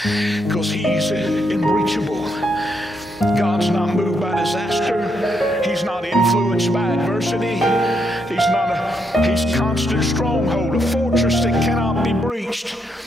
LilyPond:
<<
  \new Staff \with { instrumentName = "Grand piano" } { \time 4/4 \key aes \major \tempo 4 = 78 << { r4 ees''4 bes''4 aes''4 | f''4 r2. | bes''2 g''4 f''4 | ees''2.~ ees''8 r8 | } \\ { r1 | r4. aes''8 f''16 f''8 ees''16 des''16 c''8. | r1 | r2 r8 ees''16 f''16 g''8 aes''8 | } >> }
  \new Staff \with { instrumentName = "Grand piano" } { \clef bass \time 4/4 \key aes \major aes,8 ees8 c'8 ees'8 aes'2 | aes,8 f8 aes8 f'8 aes'2 | bes,8 f8 des'8 f'8 bes'2 | ees,8 c8 ees8 c'8 ees,8 bes,8 ees8 g8 | }
>>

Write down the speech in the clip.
because he's unbreachable. God's not moved by disaster. He's not influenced by adversity. He's not a he's constant stronghold, a fortress that cannot be breached.